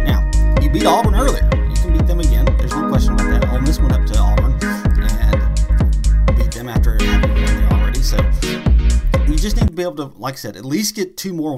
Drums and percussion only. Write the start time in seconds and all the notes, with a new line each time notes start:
0.09 kick
0.33 open hi-hat
0.57 kick, cross-stick
0.80 open hi-hat
1.04 kick
1.28 open hi-hat
1.52 kick, cross-stick
1.76 open hi-hat
2.00 kick
2.23 open hi-hat
2.47 kick, cross-stick
2.59 cross-stick
2.71 open hi-hat
2.95 kick
3.18 open hi-hat
3.42 kick, cross-stick
3.66 open hi-hat
3.90 kick
4.14 open hi-hat
4.38 kick, cross-stick
4.61 open hi-hat
4.85 kick
5.09 open hi-hat
5.33 kick, cross-stick
5.57 open hi-hat
5.80 kick
5.93 open hi-hat
6.04 open hi-hat
6.28 kick, cross-stick
6.40 cross-stick
6.52 open hi-hat
6.76 kick
6.99 open hi-hat
7.23 kick, cross-stick
7.47 open hi-hat
7.71 kick
7.95 open hi-hat
8.19 kick, cross-stick
8.42 open hi-hat
8.66 kick
8.90 open hi-hat
9.14 kick, cross-stick
9.38 open hi-hat
9.61 kick